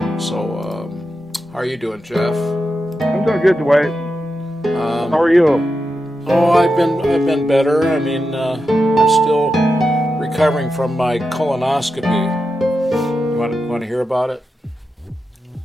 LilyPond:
\new Staff \with { instrumentName = "Nylon-string guitar" } { \time 6/8 \key e \minor \tempo 4. = 72 << { e'2~ e'8 r8 | \key e \major gis'4. dis''8 cis''4 | b'4. gis'4. | e'4. c''8 a'4 |
gis'4. e'4. | \key e \phrygian a'8 a''4 gis''8 fis''4 | e''2. | d''4 c''8 bes'4 f'8 | } \\ { <e g b>2. | <e gis b>4. <dis a b>4. | e4. <gis b>4. | <cis gis cis'>4. <c ges ees'>4. |
cis4. <e cis'>4. | <d f a>4. <dis a b>4. | e4. <gis b>4. | <f a c'>4. <d bes d'>4. | } >> }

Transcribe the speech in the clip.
So, um, how are you doing, Jeff? I'm doing good, Dwight. Um, How are you? Oh, I've been I've been better. I mean, uh, I'm still recovering from my colonoscopy. You want want to hear about it?